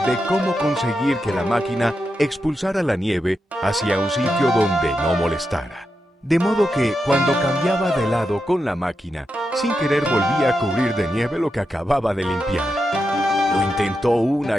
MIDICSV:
0, 0, Header, 1, 4, 480
1, 0, Start_track
1, 0, Tempo, 732601
1, 864, Time_signature, 2, 2, 24, 8
1, 2795, Tempo, 715137
1, 4715, Tempo, 737101
1, 6155, Tempo, 717703
1, 8075, Tempo, 738007
1, 9035, Tempo, 777202
1, 9540, End_track
2, 0, Start_track
2, 0, Title_t, "Erhu"
2, 0, Program_c, 0, 110
2, 36, Note_on_c, 0, 77, 75
2, 267, Note_on_c, 0, 72, 72
2, 277, Note_off_c, 0, 77, 0
2, 373, Note_on_c, 0, 74, 77
2, 382, Note_off_c, 0, 72, 0
2, 497, Note_on_c, 0, 70, 68
2, 506, Note_off_c, 0, 74, 0
2, 729, Note_on_c, 0, 72, 67
2, 739, Note_off_c, 0, 70, 0
2, 839, Note_off_c, 0, 72, 0
2, 843, Note_on_c, 0, 67, 64
2, 1556, Note_off_c, 0, 67, 0
2, 2327, Note_on_c, 0, 70, 67
2, 2456, Note_on_c, 0, 72, 69
2, 2466, Note_off_c, 0, 70, 0
2, 2506, Note_on_c, 0, 77, 54
2, 2516, Note_off_c, 0, 72, 0
2, 2560, Note_on_c, 0, 74, 79
2, 2570, Note_off_c, 0, 77, 0
2, 2804, Note_on_c, 0, 77, 92
2, 2814, Note_off_c, 0, 74, 0
2, 2938, Note_on_c, 0, 79, 82
2, 2948, Note_off_c, 0, 77, 0
2, 3051, Note_on_c, 0, 77, 81
2, 3061, Note_off_c, 0, 79, 0
2, 3296, Note_on_c, 0, 74, 74
2, 3307, Note_off_c, 0, 77, 0
2, 3647, Note_off_c, 0, 74, 0
2, 4235, Note_on_c, 0, 70, 79
2, 4356, Note_on_c, 0, 72, 82
2, 4366, Note_off_c, 0, 70, 0
2, 4437, Note_on_c, 0, 77, 65
2, 4446, Note_on_c, 0, 74, 89
2, 4447, Note_off_c, 0, 72, 0
2, 4456, Note_off_c, 0, 77, 0
2, 4695, Note_on_c, 0, 77, 99
2, 4705, Note_off_c, 0, 74, 0
2, 4815, Note_on_c, 0, 74, 85
2, 4825, Note_off_c, 0, 77, 0
2, 5065, Note_on_c, 0, 77, 75
2, 5075, Note_off_c, 0, 74, 0
2, 5181, Note_off_c, 0, 77, 0
2, 5185, Note_on_c, 0, 72, 66
2, 5526, Note_off_c, 0, 72, 0
2, 6162, Note_on_c, 0, 70, 68
2, 6272, Note_off_c, 0, 70, 0
2, 6282, Note_on_c, 0, 72, 72
2, 6384, Note_on_c, 0, 74, 77
2, 6394, Note_off_c, 0, 72, 0
2, 6639, Note_on_c, 0, 77, 87
2, 6649, Note_off_c, 0, 74, 0
2, 6744, Note_on_c, 0, 79, 84
2, 6754, Note_off_c, 0, 77, 0
2, 6870, Note_on_c, 0, 77, 86
2, 6880, Note_off_c, 0, 79, 0
2, 7115, Note_on_c, 0, 74, 74
2, 7125, Note_off_c, 0, 77, 0
2, 7473, Note_off_c, 0, 74, 0
2, 8100, Note_on_c, 0, 70, 73
2, 8208, Note_on_c, 0, 72, 75
2, 8218, Note_off_c, 0, 70, 0
2, 8318, Note_on_c, 0, 74, 81
2, 8328, Note_off_c, 0, 72, 0
2, 8439, Note_on_c, 0, 77, 84
2, 8448, Note_off_c, 0, 74, 0
2, 8566, Note_on_c, 0, 79, 94
2, 8576, Note_off_c, 0, 77, 0
2, 9279, Note_off_c, 0, 79, 0
2, 9512, Note_on_c, 0, 79, 73
2, 9540, Note_off_c, 0, 79, 0
2, 9540, End_track
3, 0, Start_track
3, 0, Title_t, "Pipa"
3, 0, Program_c, 1, 105
3, 28, Note_on_c, 1, 65, 65
3, 75, Note_off_c, 1, 65, 0
3, 86, Note_on_c, 1, 65, 49
3, 114, Note_off_c, 1, 65, 0
3, 122, Note_on_c, 1, 65, 60
3, 154, Note_off_c, 1, 65, 0
3, 162, Note_on_c, 1, 65, 51
3, 214, Note_off_c, 1, 65, 0
3, 226, Note_on_c, 1, 65, 56
3, 270, Note_off_c, 1, 65, 0
3, 281, Note_on_c, 1, 65, 49
3, 323, Note_off_c, 1, 65, 0
3, 390, Note_on_c, 1, 62, 65
3, 499, Note_off_c, 1, 62, 0
3, 503, Note_on_c, 1, 58, 59
3, 838, Note_off_c, 1, 58, 0
3, 868, Note_on_c, 1, 55, 52
3, 909, Note_off_c, 1, 55, 0
3, 916, Note_on_c, 1, 55, 36
3, 951, Note_off_c, 1, 55, 0
3, 959, Note_on_c, 1, 55, 42
3, 982, Note_off_c, 1, 55, 0
3, 990, Note_on_c, 1, 55, 32
3, 1045, Note_off_c, 1, 55, 0
3, 1052, Note_on_c, 1, 55, 36
3, 1081, Note_off_c, 1, 55, 0
3, 1089, Note_on_c, 1, 55, 31
3, 1146, Note_off_c, 1, 55, 0
3, 1157, Note_on_c, 1, 55, 35
3, 1190, Note_off_c, 1, 55, 0
3, 1197, Note_on_c, 1, 55, 29
3, 1237, Note_off_c, 1, 55, 0
3, 1245, Note_on_c, 1, 55, 35
3, 1282, Note_off_c, 1, 55, 0
3, 1290, Note_on_c, 1, 55, 33
3, 1339, Note_off_c, 1, 55, 0
3, 1346, Note_on_c, 1, 55, 33
3, 1396, Note_off_c, 1, 55, 0
3, 1404, Note_on_c, 1, 55, 29
3, 1432, Note_off_c, 1, 55, 0
3, 1440, Note_on_c, 1, 55, 37
3, 1497, Note_off_c, 1, 55, 0
3, 2302, Note_on_c, 1, 58, 58
3, 2490, Note_off_c, 1, 58, 0
3, 2493, Note_on_c, 1, 65, 50
3, 2548, Note_off_c, 1, 65, 0
3, 2553, Note_on_c, 1, 62, 68
3, 2775, Note_off_c, 1, 62, 0
3, 2790, Note_on_c, 1, 65, 80
3, 3016, Note_off_c, 1, 65, 0
3, 3023, Note_on_c, 1, 65, 72
3, 3253, Note_off_c, 1, 65, 0
3, 3274, Note_on_c, 1, 62, 59
3, 3610, Note_off_c, 1, 62, 0
3, 4229, Note_on_c, 1, 58, 68
3, 4687, Note_off_c, 1, 58, 0
3, 4713, Note_on_c, 1, 65, 89
3, 4826, Note_off_c, 1, 65, 0
3, 4849, Note_on_c, 1, 62, 76
3, 4886, Note_off_c, 1, 62, 0
3, 4894, Note_on_c, 1, 62, 55
3, 4935, Note_off_c, 1, 62, 0
3, 4946, Note_on_c, 1, 62, 60
3, 4986, Note_off_c, 1, 62, 0
3, 4994, Note_on_c, 1, 62, 53
3, 5024, Note_off_c, 1, 62, 0
3, 5032, Note_on_c, 1, 62, 61
3, 5078, Note_off_c, 1, 62, 0
3, 5086, Note_on_c, 1, 62, 53
3, 5130, Note_off_c, 1, 62, 0
3, 5209, Note_on_c, 1, 60, 53
3, 5538, Note_off_c, 1, 60, 0
3, 6124, Note_on_c, 1, 60, 47
3, 6153, Note_off_c, 1, 60, 0
3, 6156, Note_on_c, 1, 58, 59
3, 6269, Note_off_c, 1, 58, 0
3, 6279, Note_on_c, 1, 60, 65
3, 6391, Note_off_c, 1, 60, 0
3, 6397, Note_on_c, 1, 62, 71
3, 6621, Note_off_c, 1, 62, 0
3, 6637, Note_on_c, 1, 65, 84
3, 7042, Note_off_c, 1, 65, 0
3, 7069, Note_on_c, 1, 65, 47
3, 7115, Note_off_c, 1, 65, 0
3, 7126, Note_on_c, 1, 62, 57
3, 7453, Note_off_c, 1, 62, 0
3, 8084, Note_on_c, 1, 58, 64
3, 8190, Note_off_c, 1, 58, 0
3, 8202, Note_on_c, 1, 60, 61
3, 8308, Note_off_c, 1, 60, 0
3, 8319, Note_on_c, 1, 62, 72
3, 8537, Note_off_c, 1, 62, 0
3, 8555, Note_on_c, 1, 67, 76
3, 8590, Note_off_c, 1, 67, 0
3, 8598, Note_on_c, 1, 67, 53
3, 8639, Note_off_c, 1, 67, 0
3, 8647, Note_on_c, 1, 67, 56
3, 8694, Note_off_c, 1, 67, 0
3, 8706, Note_on_c, 1, 67, 45
3, 8736, Note_off_c, 1, 67, 0
3, 8743, Note_on_c, 1, 67, 52
3, 8773, Note_off_c, 1, 67, 0
3, 8781, Note_on_c, 1, 67, 43
3, 8833, Note_off_c, 1, 67, 0
3, 8841, Note_on_c, 1, 67, 50
3, 8887, Note_off_c, 1, 67, 0
3, 8894, Note_on_c, 1, 67, 44
3, 8938, Note_off_c, 1, 67, 0
3, 8946, Note_on_c, 1, 67, 51
3, 8988, Note_off_c, 1, 67, 0
3, 8996, Note_on_c, 1, 67, 45
3, 9039, Note_off_c, 1, 67, 0
3, 9046, Note_on_c, 1, 67, 49
3, 9081, Note_off_c, 1, 67, 0
3, 9089, Note_on_c, 1, 67, 43
3, 9136, Note_off_c, 1, 67, 0
3, 9144, Note_on_c, 1, 67, 49
3, 9188, Note_off_c, 1, 67, 0
3, 9540, End_track
4, 0, Start_track
4, 0, Title_t, "Guzheng"
4, 0, Program_c, 2, 107
4, 0, Note_on_c, 2, 50, 54
4, 0, Note_on_c, 2, 55, 54
4, 376, Note_off_c, 2, 50, 0
4, 832, Note_off_c, 2, 55, 0
4, 840, Note_on_c, 2, 55, 52
4, 2306, Note_off_c, 2, 55, 0
4, 2773, Note_on_c, 2, 53, 52
4, 4220, Note_off_c, 2, 53, 0
4, 4703, Note_on_c, 2, 53, 57
4, 6148, Note_off_c, 2, 53, 0
4, 6630, Note_on_c, 2, 53, 56
4, 8071, Note_off_c, 2, 53, 0
4, 8540, Note_on_c, 2, 55, 56
4, 8672, Note_on_c, 2, 62, 42
4, 8786, Note_on_c, 2, 67, 42
4, 8921, Note_on_c, 2, 70, 42
4, 9042, Note_on_c, 2, 74, 42
4, 9491, Note_off_c, 2, 55, 0
4, 9499, Note_on_c, 2, 55, 42
4, 9540, Note_off_c, 2, 55, 0
4, 9540, Note_off_c, 2, 62, 0
4, 9540, Note_off_c, 2, 67, 0
4, 9540, Note_off_c, 2, 70, 0
4, 9540, Note_off_c, 2, 74, 0
4, 9540, End_track
0, 0, End_of_file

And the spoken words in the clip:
de cómo conseguir que la máquina expulsara la nieve hacia un sitio donde no molestara. De modo que, cuando cambiaba de lado con la máquina, sin querer volvía a cubrir de nieve lo que acababa de limpiar. Lo intentó una